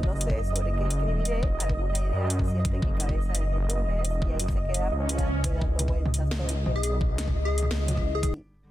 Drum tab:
HH |----x-------x-------x-------x---|----x-------x-------x-------x---|----x-------x-------x-------x---|----x-------x-------x-x-----x---|
SD |--------------------------------|--------------------------------|--------------------------------|--------------------------------|
T2 |--------------------------------|--------------------------------|--------------------------------|--------------------------------|
BD |o-----o-------------------------|o-----o---------------o-----o---|o-----o-------------------------|o-----o---------------o-----o---|

HH |----x-------x-------x-------x---|----x--------x------x-------x---|
SD |----------------o---------------|----o-----------o---------------|
T2 |----o-----o-------o-----o-------|o-----o-------o-----o-------o---|
BD |o-----o-------------------------|o-----o---------------o-----o---|